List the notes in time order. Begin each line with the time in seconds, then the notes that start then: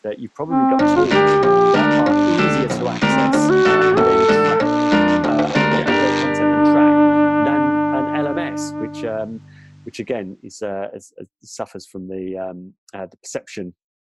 0.49 C4
0.79 G1 D4, cowbell, high conga, long guiro
0.96 F4
1.11 D2 D4 G4 A#4, cowbell, high conga, short guiro
1.27 short guiro
1.43 A#1 G4, cowbell, high conga, low conga, long guiro
1.74 D2 D4 G4 A#4, cowbell, high conga, low timbale, short guiro
1.91 short guiro
2.06 G1 D4, cowbell, high conga, long guiro
2.38 D2 D4 G4 A4, cowbell, high conga, short guiro
2.55 short guiro
2.70 A#1, cowbell, high conga, low conga, long guiro
3.02 D2 C4 D4 G4 A#4, cowbell, high conga, low conga, short guiro
3.18 short guiro
3.33 D2 D4, cowbell, high conga, low conga, long guiro
3.50 F#4
3.65 A1 D4 F#4 A4, cowbell, high conga, short guiro
3.82 short guiro
3.97 F#2 A4, cowbell, high conga, low conga, long guiro
4.28 A1 D4 F#4 A4, cowbell, high conga, low timbale, short guiro
4.44 short guiro
4.60 A#1 D4, cowbell, high conga, long guiro
4.92 F2 D4 F4 A#4, cowbell, high conga, short guiro
5.08 short guiro
5.24 D2, cowbell, high conga, low conga, long guiro
5.39 high timbale
5.50 high timbale
5.55 D2 D4 F4 A#4, cowbell, high conga, low conga, short guiro
5.61 low timbale
5.71 low timbale, short guiro
5.86 G1 D4 G4 A#4, low conga, low timbale, long guiro